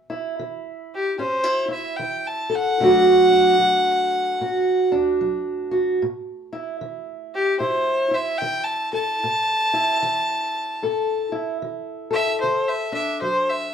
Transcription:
0, 0, Header, 1, 3, 480
1, 0, Start_track
1, 0, Tempo, 801068
1, 1677, Time_signature, 4, 2, 24, 8
1, 8228, End_track
2, 0, Start_track
2, 0, Title_t, "Fiddle"
2, 0, Program_c, 0, 110
2, 566, Note_on_c, 0, 67, 84
2, 712, Note_off_c, 0, 67, 0
2, 715, Note_on_c, 0, 72, 87
2, 1026, Note_off_c, 0, 72, 0
2, 1035, Note_on_c, 0, 76, 77
2, 1177, Note_on_c, 0, 79, 86
2, 1186, Note_off_c, 0, 76, 0
2, 1357, Note_on_c, 0, 81, 89
2, 1366, Note_off_c, 0, 79, 0
2, 1527, Note_on_c, 0, 78, 115
2, 1536, Note_off_c, 0, 81, 0
2, 2941, Note_off_c, 0, 78, 0
2, 4400, Note_on_c, 0, 67, 97
2, 4548, Note_off_c, 0, 67, 0
2, 4552, Note_on_c, 0, 72, 99
2, 4878, Note_on_c, 0, 76, 85
2, 4887, Note_off_c, 0, 72, 0
2, 5021, Note_on_c, 0, 79, 98
2, 5030, Note_off_c, 0, 76, 0
2, 5175, Note_on_c, 0, 81, 86
2, 5184, Note_off_c, 0, 79, 0
2, 5343, Note_off_c, 0, 81, 0
2, 5351, Note_on_c, 0, 81, 113
2, 6771, Note_off_c, 0, 81, 0
2, 7269, Note_on_c, 0, 76, 99
2, 7428, Note_off_c, 0, 76, 0
2, 7435, Note_on_c, 0, 72, 80
2, 7596, Note_on_c, 0, 76, 90
2, 7605, Note_off_c, 0, 72, 0
2, 7752, Note_off_c, 0, 76, 0
2, 7755, Note_on_c, 0, 76, 90
2, 7911, Note_off_c, 0, 76, 0
2, 7921, Note_on_c, 0, 72, 89
2, 8088, Note_on_c, 0, 76, 89
2, 8097, Note_off_c, 0, 72, 0
2, 8228, Note_off_c, 0, 76, 0
2, 8228, End_track
3, 0, Start_track
3, 0, Title_t, "Steel-string acoustic guitar"
3, 0, Program_c, 1, 25
3, 0, Note_on_c, 1, 45, 71
3, 59, Note_on_c, 1, 64, 62
3, 193, Note_off_c, 1, 45, 0
3, 236, Note_on_c, 1, 52, 65
3, 679, Note_off_c, 1, 52, 0
3, 709, Note_on_c, 1, 45, 62
3, 711, Note_off_c, 1, 64, 0
3, 714, Note_on_c, 1, 61, 65
3, 860, Note_off_c, 1, 61, 0
3, 860, Note_on_c, 1, 64, 52
3, 1001, Note_off_c, 1, 64, 0
3, 1008, Note_on_c, 1, 64, 59
3, 1156, Note_off_c, 1, 45, 0
3, 1194, Note_on_c, 1, 52, 65
3, 1495, Note_on_c, 1, 69, 65
3, 1639, Note_off_c, 1, 52, 0
3, 1654, Note_off_c, 1, 64, 0
3, 1678, Note_on_c, 1, 50, 70
3, 1683, Note_on_c, 1, 54, 56
3, 1685, Note_on_c, 1, 57, 57
3, 1690, Note_on_c, 1, 62, 58
3, 1696, Note_off_c, 1, 69, 0
3, 1699, Note_on_c, 1, 66, 71
3, 1965, Note_off_c, 1, 62, 0
3, 1972, Note_on_c, 1, 62, 67
3, 2121, Note_off_c, 1, 50, 0
3, 2146, Note_off_c, 1, 54, 0
3, 2153, Note_on_c, 1, 54, 68
3, 2599, Note_off_c, 1, 54, 0
3, 2639, Note_off_c, 1, 66, 0
3, 2640, Note_on_c, 1, 45, 61
3, 2646, Note_on_c, 1, 66, 70
3, 2934, Note_off_c, 1, 62, 0
3, 2947, Note_on_c, 1, 62, 59
3, 3083, Note_off_c, 1, 45, 0
3, 3121, Note_on_c, 1, 54, 64
3, 3417, Note_off_c, 1, 66, 0
3, 3424, Note_on_c, 1, 66, 60
3, 3564, Note_off_c, 1, 54, 0
3, 3584, Note_off_c, 1, 62, 0
3, 3604, Note_off_c, 1, 66, 0
3, 3609, Note_on_c, 1, 45, 77
3, 3910, Note_on_c, 1, 64, 63
3, 4048, Note_off_c, 1, 45, 0
3, 4081, Note_on_c, 1, 52, 61
3, 4524, Note_off_c, 1, 52, 0
3, 4552, Note_off_c, 1, 64, 0
3, 4552, Note_on_c, 1, 45, 64
3, 4555, Note_on_c, 1, 64, 60
3, 4853, Note_off_c, 1, 64, 0
3, 4860, Note_on_c, 1, 64, 54
3, 4999, Note_off_c, 1, 45, 0
3, 5044, Note_on_c, 1, 52, 66
3, 5350, Note_on_c, 1, 69, 62
3, 5485, Note_off_c, 1, 52, 0
3, 5501, Note_off_c, 1, 64, 0
3, 5524, Note_off_c, 1, 57, 0
3, 5532, Note_on_c, 1, 45, 67
3, 5833, Note_on_c, 1, 64, 59
3, 5969, Note_off_c, 1, 45, 0
3, 6007, Note_on_c, 1, 52, 62
3, 6446, Note_off_c, 1, 52, 0
3, 6487, Note_on_c, 1, 45, 58
3, 6488, Note_off_c, 1, 69, 0
3, 6491, Note_on_c, 1, 69, 63
3, 6776, Note_off_c, 1, 64, 0
3, 6783, Note_on_c, 1, 64, 58
3, 6926, Note_off_c, 1, 45, 0
3, 6963, Note_on_c, 1, 52, 64
3, 7251, Note_off_c, 1, 69, 0
3, 7254, Note_on_c, 1, 69, 59
3, 7403, Note_off_c, 1, 52, 0
3, 7420, Note_off_c, 1, 64, 0
3, 7448, Note_on_c, 1, 50, 65
3, 7743, Note_on_c, 1, 62, 62
3, 7885, Note_off_c, 1, 50, 0
3, 7920, Note_on_c, 1, 54, 65
3, 8228, Note_off_c, 1, 54, 0
3, 8228, Note_off_c, 1, 62, 0
3, 8228, Note_off_c, 1, 69, 0
3, 8228, End_track
0, 0, End_of_file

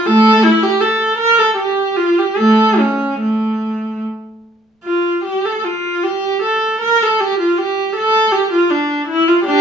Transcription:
0, 0, Header, 1, 2, 480
1, 0, Start_track
1, 0, Tempo, 751880
1, 40, Time_signature, 3, 2, 24, 8
1, 1000, Tempo, 813008
1, 3880, Tempo, 750939
1, 5898, End_track
2, 0, Start_track
2, 0, Title_t, "Viola"
2, 0, Program_c, 0, 41
2, 38, Note_on_c, 0, 57, 75
2, 40, Note_on_c, 0, 69, 87
2, 260, Note_off_c, 0, 57, 0
2, 276, Note_on_c, 0, 64, 80
2, 278, Note_off_c, 0, 69, 0
2, 397, Note_off_c, 0, 64, 0
2, 402, Note_on_c, 0, 67, 72
2, 516, Note_on_c, 0, 69, 62
2, 519, Note_off_c, 0, 67, 0
2, 755, Note_on_c, 0, 70, 82
2, 756, Note_off_c, 0, 69, 0
2, 874, Note_off_c, 0, 70, 0
2, 886, Note_on_c, 0, 69, 72
2, 1001, Note_on_c, 0, 67, 67
2, 1004, Note_off_c, 0, 69, 0
2, 1229, Note_off_c, 0, 67, 0
2, 1235, Note_on_c, 0, 65, 69
2, 1354, Note_off_c, 0, 65, 0
2, 1367, Note_on_c, 0, 67, 60
2, 1474, Note_on_c, 0, 69, 73
2, 1477, Note_on_c, 0, 57, 64
2, 1480, Note_off_c, 0, 67, 0
2, 1699, Note_off_c, 0, 57, 0
2, 1714, Note_off_c, 0, 69, 0
2, 1722, Note_on_c, 0, 61, 55
2, 1959, Note_off_c, 0, 61, 0
2, 1963, Note_on_c, 0, 57, 55
2, 2437, Note_off_c, 0, 57, 0
2, 2933, Note_on_c, 0, 65, 62
2, 3158, Note_off_c, 0, 65, 0
2, 3173, Note_on_c, 0, 67, 58
2, 3291, Note_off_c, 0, 67, 0
2, 3295, Note_on_c, 0, 69, 55
2, 3407, Note_on_c, 0, 65, 61
2, 3414, Note_off_c, 0, 69, 0
2, 3638, Note_on_c, 0, 67, 67
2, 3645, Note_off_c, 0, 65, 0
2, 3868, Note_on_c, 0, 69, 64
2, 3875, Note_off_c, 0, 67, 0
2, 4115, Note_on_c, 0, 70, 78
2, 4116, Note_off_c, 0, 69, 0
2, 4241, Note_off_c, 0, 70, 0
2, 4250, Note_on_c, 0, 69, 66
2, 4367, Note_on_c, 0, 67, 73
2, 4371, Note_off_c, 0, 69, 0
2, 4489, Note_off_c, 0, 67, 0
2, 4489, Note_on_c, 0, 65, 57
2, 4606, Note_on_c, 0, 67, 66
2, 4607, Note_off_c, 0, 65, 0
2, 4846, Note_off_c, 0, 67, 0
2, 4849, Note_on_c, 0, 69, 80
2, 5079, Note_on_c, 0, 67, 70
2, 5082, Note_off_c, 0, 69, 0
2, 5201, Note_off_c, 0, 67, 0
2, 5207, Note_on_c, 0, 65, 67
2, 5323, Note_off_c, 0, 65, 0
2, 5326, Note_on_c, 0, 62, 63
2, 5563, Note_off_c, 0, 62, 0
2, 5563, Note_on_c, 0, 64, 85
2, 5679, Note_off_c, 0, 64, 0
2, 5693, Note_on_c, 0, 65, 72
2, 5797, Note_on_c, 0, 67, 95
2, 5801, Note_on_c, 0, 62, 78
2, 5806, Note_off_c, 0, 65, 0
2, 5898, Note_off_c, 0, 62, 0
2, 5898, Note_off_c, 0, 67, 0
2, 5898, End_track
0, 0, End_of_file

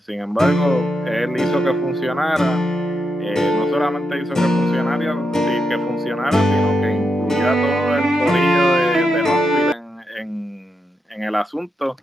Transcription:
0, 0, Header, 1, 3, 480
1, 0, Start_track
1, 0, Key_signature, -1, "minor"
1, 0, Tempo, 656455
1, 297, Time_signature, 6, 3, 24, 8
1, 7109, End_track
2, 0, Start_track
2, 0, Title_t, "Cello"
2, 0, Program_c, 0, 42
2, 5347, Note_on_c, 0, 59, 63
2, 5829, Note_on_c, 0, 62, 61
2, 5840, Note_off_c, 0, 59, 0
2, 6056, Note_on_c, 0, 65, 75
2, 6067, Note_off_c, 0, 62, 0
2, 6536, Note_on_c, 0, 64, 58
2, 6547, Note_off_c, 0, 65, 0
2, 6774, Note_on_c, 0, 62, 67
2, 6785, Note_off_c, 0, 64, 0
2, 7109, Note_off_c, 0, 62, 0
2, 7109, End_track
3, 0, Start_track
3, 0, Title_t, "Steel-string acoustic guitar"
3, 0, Program_c, 1, 25
3, 287, Note_on_c, 1, 50, 50
3, 290, Note_on_c, 1, 53, 49
3, 294, Note_on_c, 1, 62, 54
3, 296, Note_on_c, 1, 65, 53
3, 302, Note_on_c, 1, 69, 56
3, 1000, Note_off_c, 1, 69, 0
3, 1008, Note_off_c, 1, 65, 0
3, 1008, Note_on_c, 1, 69, 44
3, 1011, Note_on_c, 1, 65, 45
3, 1015, Note_off_c, 1, 62, 0
3, 1018, Note_off_c, 1, 50, 0
3, 1018, Note_on_c, 1, 62, 45
3, 1019, Note_off_c, 1, 53, 0
3, 1021, Note_on_c, 1, 50, 37
3, 1022, Note_on_c, 1, 53, 41
3, 1724, Note_off_c, 1, 50, 0
3, 1727, Note_on_c, 1, 50, 60
3, 1732, Note_off_c, 1, 53, 0
3, 1735, Note_off_c, 1, 69, 0
3, 1735, Note_on_c, 1, 53, 50
3, 1738, Note_off_c, 1, 62, 0
3, 1740, Note_off_c, 1, 65, 0
3, 1741, Note_on_c, 1, 62, 55
3, 1743, Note_on_c, 1, 65, 58
3, 1747, Note_on_c, 1, 69, 55
3, 2446, Note_off_c, 1, 69, 0
3, 2455, Note_on_c, 1, 69, 53
3, 2459, Note_off_c, 1, 65, 0
3, 2461, Note_off_c, 1, 62, 0
3, 2461, Note_on_c, 1, 65, 49
3, 2464, Note_on_c, 1, 62, 40
3, 2466, Note_off_c, 1, 53, 0
3, 2469, Note_on_c, 1, 53, 43
3, 2471, Note_off_c, 1, 50, 0
3, 2474, Note_on_c, 1, 50, 43
3, 3173, Note_off_c, 1, 50, 0
3, 3177, Note_off_c, 1, 53, 0
3, 3178, Note_off_c, 1, 69, 0
3, 3181, Note_on_c, 1, 50, 55
3, 3182, Note_off_c, 1, 65, 0
3, 3184, Note_off_c, 1, 62, 0
3, 3185, Note_on_c, 1, 53, 56
3, 3186, Note_on_c, 1, 58, 58
3, 3192, Note_on_c, 1, 62, 65
3, 3198, Note_on_c, 1, 70, 64
3, 3892, Note_off_c, 1, 70, 0
3, 3901, Note_off_c, 1, 50, 0
3, 3901, Note_on_c, 1, 70, 49
3, 3903, Note_off_c, 1, 53, 0
3, 3904, Note_off_c, 1, 58, 0
3, 3907, Note_off_c, 1, 62, 0
3, 3910, Note_on_c, 1, 62, 54
3, 3913, Note_on_c, 1, 53, 43
3, 3915, Note_on_c, 1, 58, 47
3, 3917, Note_on_c, 1, 50, 39
3, 4610, Note_off_c, 1, 50, 0
3, 4616, Note_on_c, 1, 43, 57
3, 4619, Note_on_c, 1, 50, 51
3, 4620, Note_off_c, 1, 53, 0
3, 4621, Note_off_c, 1, 70, 0
3, 4622, Note_off_c, 1, 58, 0
3, 4623, Note_on_c, 1, 55, 59
3, 4625, Note_on_c, 1, 59, 65
3, 4627, Note_off_c, 1, 62, 0
3, 4630, Note_on_c, 1, 62, 64
3, 4633, Note_on_c, 1, 69, 67
3, 5327, Note_off_c, 1, 62, 0
3, 5329, Note_off_c, 1, 69, 0
3, 5332, Note_off_c, 1, 59, 0
3, 5336, Note_off_c, 1, 55, 0
3, 5336, Note_on_c, 1, 62, 53
3, 5338, Note_off_c, 1, 43, 0
3, 5338, Note_on_c, 1, 69, 49
3, 5339, Note_off_c, 1, 50, 0
3, 5341, Note_on_c, 1, 59, 44
3, 5345, Note_on_c, 1, 55, 50
3, 5348, Note_on_c, 1, 50, 42
3, 5354, Note_on_c, 1, 43, 41
3, 6039, Note_off_c, 1, 50, 0
3, 6045, Note_off_c, 1, 62, 0
3, 6047, Note_off_c, 1, 55, 0
3, 6048, Note_on_c, 1, 50, 49
3, 6050, Note_on_c, 1, 53, 53
3, 6051, Note_off_c, 1, 59, 0
3, 6054, Note_on_c, 1, 62, 53
3, 6055, Note_off_c, 1, 69, 0
3, 6063, Note_on_c, 1, 69, 57
3, 6066, Note_off_c, 1, 43, 0
3, 6757, Note_off_c, 1, 69, 0
3, 6766, Note_on_c, 1, 69, 55
3, 6778, Note_off_c, 1, 62, 0
3, 6778, Note_on_c, 1, 65, 43
3, 6781, Note_on_c, 1, 62, 49
3, 6782, Note_off_c, 1, 53, 0
3, 6785, Note_off_c, 1, 50, 0
3, 6785, Note_on_c, 1, 53, 37
3, 6788, Note_on_c, 1, 50, 40
3, 7109, Note_off_c, 1, 50, 0
3, 7109, Note_off_c, 1, 53, 0
3, 7109, Note_off_c, 1, 62, 0
3, 7109, Note_off_c, 1, 65, 0
3, 7109, Note_off_c, 1, 69, 0
3, 7109, End_track
0, 0, End_of_file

